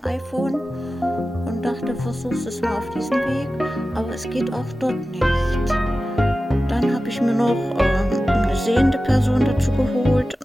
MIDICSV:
0, 0, Header, 1, 6, 480
1, 0, Start_track
1, 0, Tempo, 645161
1, 39, Time_signature, 4, 2, 24, 8
1, 7680, End_track
2, 0, Start_track
2, 0, Title_t, "Steel pan"
2, 0, Program_c, 0, 114
2, 39, Note_on_c, 0, 72, 97
2, 113, Note_off_c, 0, 72, 0
2, 399, Note_on_c, 0, 75, 81
2, 473, Note_off_c, 0, 75, 0
2, 759, Note_on_c, 0, 77, 70
2, 833, Note_off_c, 0, 77, 0
2, 1959, Note_on_c, 0, 70, 94
2, 2034, Note_off_c, 0, 70, 0
2, 2319, Note_on_c, 0, 73, 81
2, 2393, Note_off_c, 0, 73, 0
2, 2680, Note_on_c, 0, 75, 73
2, 2754, Note_off_c, 0, 75, 0
2, 3879, Note_on_c, 0, 72, 106
2, 3953, Note_off_c, 0, 72, 0
2, 4240, Note_on_c, 0, 75, 91
2, 4314, Note_off_c, 0, 75, 0
2, 4600, Note_on_c, 0, 77, 77
2, 4674, Note_off_c, 0, 77, 0
2, 5800, Note_on_c, 0, 73, 107
2, 5874, Note_off_c, 0, 73, 0
2, 6160, Note_on_c, 0, 77, 88
2, 6234, Note_off_c, 0, 77, 0
2, 6519, Note_on_c, 0, 78, 80
2, 6593, Note_off_c, 0, 78, 0
2, 7680, End_track
3, 0, Start_track
3, 0, Title_t, "Nylon-string guitar"
3, 0, Program_c, 1, 24
3, 3880, Note_on_c, 1, 53, 87
3, 3884, Note_on_c, 1, 65, 72
3, 4120, Note_on_c, 1, 56, 66
3, 4360, Note_on_c, 1, 60, 65
3, 4592, Note_off_c, 1, 65, 0
3, 4601, Note_on_c, 1, 65, 64
3, 4841, Note_on_c, 1, 49, 88
3, 4887, Note_off_c, 1, 53, 0
3, 4888, Note_off_c, 1, 60, 0
3, 4888, Note_off_c, 1, 65, 0
3, 5078, Note_off_c, 1, 56, 0
3, 5081, Note_on_c, 1, 56, 63
3, 5321, Note_on_c, 1, 61, 69
3, 5561, Note_on_c, 1, 65, 67
3, 5801, Note_on_c, 1, 54, 85
3, 5806, Note_on_c, 1, 70, 75
3, 5848, Note_off_c, 1, 49, 0
3, 5848, Note_off_c, 1, 65, 0
3, 6037, Note_off_c, 1, 61, 0
3, 6040, Note_on_c, 1, 61, 64
3, 6280, Note_on_c, 1, 66, 69
3, 6302, Note_off_c, 1, 56, 0
3, 6511, Note_off_c, 1, 70, 0
3, 6520, Note_on_c, 1, 70, 67
3, 6760, Note_on_c, 1, 44, 87
3, 6808, Note_off_c, 1, 54, 0
3, 6808, Note_off_c, 1, 61, 0
3, 6808, Note_off_c, 1, 66, 0
3, 6808, Note_off_c, 1, 70, 0
3, 7000, Note_on_c, 1, 61, 65
3, 7240, Note_on_c, 1, 63, 66
3, 7479, Note_on_c, 1, 68, 68
3, 7680, Note_off_c, 1, 44, 0
3, 7680, Note_off_c, 1, 61, 0
3, 7680, Note_off_c, 1, 63, 0
3, 7680, Note_off_c, 1, 68, 0
3, 7680, End_track
4, 0, Start_track
4, 0, Title_t, "Analog synth pad"
4, 0, Program_c, 2, 89
4, 40, Note_on_c, 2, 41, 80
4, 40, Note_on_c, 2, 53, 74
4, 40, Note_on_c, 2, 60, 74
4, 40, Note_on_c, 2, 68, 92
4, 1940, Note_off_c, 2, 68, 0
4, 1941, Note_off_c, 2, 41, 0
4, 1941, Note_off_c, 2, 53, 0
4, 1941, Note_off_c, 2, 60, 0
4, 1959, Note_on_c, 2, 39, 82
4, 1959, Note_on_c, 2, 51, 77
4, 1959, Note_on_c, 2, 58, 76
4, 1959, Note_on_c, 2, 66, 89
4, 3860, Note_off_c, 2, 39, 0
4, 3860, Note_off_c, 2, 51, 0
4, 3860, Note_off_c, 2, 58, 0
4, 3860, Note_off_c, 2, 66, 0
4, 3880, Note_on_c, 2, 60, 77
4, 3880, Note_on_c, 2, 68, 83
4, 3881, Note_on_c, 2, 53, 84
4, 3881, Note_on_c, 2, 77, 92
4, 4830, Note_off_c, 2, 53, 0
4, 4830, Note_off_c, 2, 60, 0
4, 4841, Note_on_c, 2, 49, 79
4, 4841, Note_on_c, 2, 61, 76
4, 5781, Note_off_c, 2, 77, 0
4, 5790, Note_off_c, 2, 49, 0
4, 5790, Note_off_c, 2, 61, 0
4, 5799, Note_on_c, 2, 66, 76
4, 5800, Note_on_c, 2, 54, 85
4, 5800, Note_on_c, 2, 70, 89
4, 6750, Note_off_c, 2, 54, 0
4, 6750, Note_off_c, 2, 66, 0
4, 6750, Note_off_c, 2, 70, 0
4, 6760, Note_on_c, 2, 56, 85
4, 6760, Note_on_c, 2, 73, 77
4, 6760, Note_on_c, 2, 75, 92
4, 7680, Note_off_c, 2, 56, 0
4, 7680, Note_off_c, 2, 68, 0
4, 7680, Note_off_c, 2, 73, 0
4, 7680, Note_off_c, 2, 75, 0
4, 7680, End_track
5, 0, Start_track
5, 0, Title_t, "Synth stab"
5, 0, Program_c, 3, 62
5, 38, Note_on_c, 3, 41, 72
5, 279, Note_on_c, 3, 53, 74
5, 279, Note_on_c, 3, 56, 67
5, 279, Note_on_c, 3, 60, 67
5, 279, Note_on_c, 3, 65, 84
5, 375, Note_off_c, 3, 53, 0
5, 375, Note_off_c, 3, 56, 0
5, 375, Note_off_c, 3, 60, 0
5, 375, Note_off_c, 3, 65, 0
5, 396, Note_off_c, 3, 41, 0
5, 519, Note_on_c, 3, 48, 75
5, 759, Note_on_c, 3, 60, 75
5, 760, Note_on_c, 3, 65, 81
5, 807, Note_off_c, 3, 60, 0
5, 808, Note_off_c, 3, 65, 0
5, 876, Note_off_c, 3, 48, 0
5, 879, Note_on_c, 3, 53, 65
5, 879, Note_on_c, 3, 56, 63
5, 879, Note_on_c, 3, 60, 64
5, 880, Note_on_c, 3, 65, 74
5, 975, Note_off_c, 3, 53, 0
5, 975, Note_off_c, 3, 56, 0
5, 975, Note_off_c, 3, 60, 0
5, 975, Note_off_c, 3, 65, 0
5, 999, Note_on_c, 3, 41, 89
5, 1239, Note_on_c, 3, 60, 92
5, 1239, Note_on_c, 3, 68, 96
5, 1287, Note_off_c, 3, 60, 0
5, 1287, Note_off_c, 3, 68, 0
5, 1356, Note_off_c, 3, 41, 0
5, 1359, Note_on_c, 3, 53, 81
5, 1359, Note_on_c, 3, 56, 76
5, 1359, Note_on_c, 3, 60, 73
5, 1359, Note_on_c, 3, 65, 91
5, 1455, Note_off_c, 3, 53, 0
5, 1455, Note_off_c, 3, 56, 0
5, 1455, Note_off_c, 3, 60, 0
5, 1455, Note_off_c, 3, 65, 0
5, 1479, Note_on_c, 3, 48, 93
5, 1719, Note_on_c, 3, 53, 90
5, 1719, Note_on_c, 3, 56, 80
5, 1719, Note_on_c, 3, 60, 82
5, 1720, Note_on_c, 3, 63, 99
5, 1815, Note_off_c, 3, 53, 0
5, 1815, Note_off_c, 3, 56, 0
5, 1815, Note_off_c, 3, 60, 0
5, 1815, Note_off_c, 3, 63, 0
5, 1836, Note_off_c, 3, 48, 0
5, 1959, Note_on_c, 3, 39, 70
5, 2199, Note_on_c, 3, 54, 74
5, 2199, Note_on_c, 3, 58, 65
5, 2199, Note_on_c, 3, 63, 65
5, 2199, Note_on_c, 3, 66, 83
5, 2295, Note_off_c, 3, 54, 0
5, 2295, Note_off_c, 3, 58, 0
5, 2295, Note_off_c, 3, 63, 0
5, 2295, Note_off_c, 3, 66, 0
5, 2316, Note_off_c, 3, 39, 0
5, 2439, Note_on_c, 3, 46, 72
5, 2679, Note_on_c, 3, 63, 77
5, 2680, Note_on_c, 3, 66, 82
5, 2727, Note_off_c, 3, 63, 0
5, 2728, Note_off_c, 3, 66, 0
5, 2796, Note_off_c, 3, 46, 0
5, 2799, Note_on_c, 3, 58, 62
5, 2800, Note_on_c, 3, 54, 70
5, 2800, Note_on_c, 3, 63, 64
5, 2800, Note_on_c, 3, 66, 76
5, 2895, Note_off_c, 3, 58, 0
5, 2896, Note_off_c, 3, 54, 0
5, 2896, Note_off_c, 3, 63, 0
5, 2896, Note_off_c, 3, 66, 0
5, 2919, Note_on_c, 3, 39, 86
5, 3159, Note_on_c, 3, 63, 86
5, 3159, Note_on_c, 3, 66, 98
5, 3207, Note_off_c, 3, 63, 0
5, 3207, Note_off_c, 3, 66, 0
5, 3276, Note_off_c, 3, 39, 0
5, 3279, Note_on_c, 3, 54, 82
5, 3280, Note_on_c, 3, 58, 76
5, 3280, Note_on_c, 3, 63, 75
5, 3280, Note_on_c, 3, 66, 92
5, 3375, Note_off_c, 3, 54, 0
5, 3375, Note_off_c, 3, 58, 0
5, 3375, Note_off_c, 3, 63, 0
5, 3375, Note_off_c, 3, 66, 0
5, 3400, Note_on_c, 3, 46, 89
5, 3640, Note_on_c, 3, 54, 83
5, 3640, Note_on_c, 3, 58, 78
5, 3640, Note_on_c, 3, 63, 81
5, 3640, Note_on_c, 3, 66, 94
5, 3735, Note_off_c, 3, 54, 0
5, 3736, Note_off_c, 3, 58, 0
5, 3736, Note_off_c, 3, 63, 0
5, 3736, Note_off_c, 3, 66, 0
5, 3757, Note_off_c, 3, 46, 0
5, 4120, Note_on_c, 3, 53, 76
5, 4120, Note_on_c, 3, 56, 68
5, 4120, Note_on_c, 3, 60, 69
5, 4120, Note_on_c, 3, 65, 70
5, 4120, Note_on_c, 3, 68, 83
5, 4215, Note_off_c, 3, 53, 0
5, 4216, Note_off_c, 3, 56, 0
5, 4216, Note_off_c, 3, 60, 0
5, 4216, Note_off_c, 3, 65, 0
5, 4216, Note_off_c, 3, 68, 0
5, 4600, Note_on_c, 3, 53, 75
5, 4600, Note_on_c, 3, 56, 71
5, 4601, Note_on_c, 3, 60, 74
5, 4601, Note_on_c, 3, 65, 71
5, 4601, Note_on_c, 3, 68, 87
5, 4696, Note_off_c, 3, 53, 0
5, 4696, Note_off_c, 3, 56, 0
5, 4696, Note_off_c, 3, 60, 0
5, 4696, Note_off_c, 3, 65, 0
5, 4696, Note_off_c, 3, 68, 0
5, 5080, Note_on_c, 3, 53, 93
5, 5080, Note_on_c, 3, 56, 86
5, 5080, Note_on_c, 3, 61, 82
5, 5081, Note_on_c, 3, 65, 85
5, 5081, Note_on_c, 3, 68, 100
5, 5176, Note_off_c, 3, 53, 0
5, 5176, Note_off_c, 3, 56, 0
5, 5176, Note_off_c, 3, 61, 0
5, 5176, Note_off_c, 3, 65, 0
5, 5176, Note_off_c, 3, 68, 0
5, 5560, Note_on_c, 3, 53, 90
5, 5560, Note_on_c, 3, 56, 84
5, 5560, Note_on_c, 3, 61, 85
5, 5560, Note_on_c, 3, 65, 84
5, 5560, Note_on_c, 3, 70, 101
5, 5655, Note_off_c, 3, 61, 0
5, 5656, Note_off_c, 3, 53, 0
5, 5656, Note_off_c, 3, 56, 0
5, 5656, Note_off_c, 3, 65, 0
5, 5656, Note_off_c, 3, 70, 0
5, 6039, Note_on_c, 3, 56, 76
5, 6039, Note_on_c, 3, 58, 70
5, 6039, Note_on_c, 3, 61, 69
5, 6039, Note_on_c, 3, 66, 68
5, 6039, Note_on_c, 3, 68, 81
5, 6135, Note_off_c, 3, 56, 0
5, 6135, Note_off_c, 3, 58, 0
5, 6135, Note_off_c, 3, 61, 0
5, 6135, Note_off_c, 3, 66, 0
5, 6135, Note_off_c, 3, 68, 0
5, 6519, Note_on_c, 3, 56, 79
5, 6519, Note_on_c, 3, 58, 71
5, 6519, Note_on_c, 3, 61, 72
5, 6519, Note_on_c, 3, 66, 72
5, 6519, Note_on_c, 3, 70, 85
5, 6615, Note_off_c, 3, 56, 0
5, 6615, Note_off_c, 3, 58, 0
5, 6615, Note_off_c, 3, 61, 0
5, 6615, Note_off_c, 3, 66, 0
5, 6615, Note_off_c, 3, 70, 0
5, 6999, Note_on_c, 3, 51, 94
5, 6999, Note_on_c, 3, 56, 86
5, 6999, Note_on_c, 3, 61, 85
5, 6999, Note_on_c, 3, 63, 86
5, 6999, Note_on_c, 3, 68, 101
5, 7095, Note_off_c, 3, 51, 0
5, 7095, Note_off_c, 3, 56, 0
5, 7095, Note_off_c, 3, 61, 0
5, 7095, Note_off_c, 3, 63, 0
5, 7095, Note_off_c, 3, 68, 0
5, 7480, Note_on_c, 3, 51, 89
5, 7480, Note_on_c, 3, 56, 86
5, 7480, Note_on_c, 3, 61, 84
5, 7480, Note_on_c, 3, 63, 80
5, 7480, Note_on_c, 3, 68, 96
5, 7575, Note_off_c, 3, 51, 0
5, 7575, Note_off_c, 3, 56, 0
5, 7576, Note_off_c, 3, 61, 0
5, 7576, Note_off_c, 3, 63, 0
5, 7576, Note_off_c, 3, 68, 0
5, 7680, End_track
6, 0, Start_track
6, 0, Title_t, "Analog synth bass"
6, 0, Program_c, 4, 38
6, 3880, Note_on_c, 4, 29, 113
6, 4450, Note_off_c, 4, 29, 0
6, 4599, Note_on_c, 4, 32, 92
6, 4710, Note_off_c, 4, 32, 0
6, 4839, Note_on_c, 4, 37, 109
6, 5060, Note_off_c, 4, 37, 0
6, 5799, Note_on_c, 4, 30, 110
6, 6019, Note_off_c, 4, 30, 0
6, 6159, Note_on_c, 4, 30, 88
6, 6380, Note_off_c, 4, 30, 0
6, 6519, Note_on_c, 4, 30, 87
6, 6629, Note_off_c, 4, 30, 0
6, 6760, Note_on_c, 4, 32, 108
6, 7090, Note_off_c, 4, 32, 0
6, 7120, Note_on_c, 4, 30, 95
6, 7340, Note_off_c, 4, 30, 0
6, 7480, Note_on_c, 4, 32, 100
6, 7590, Note_off_c, 4, 32, 0
6, 7680, End_track
0, 0, End_of_file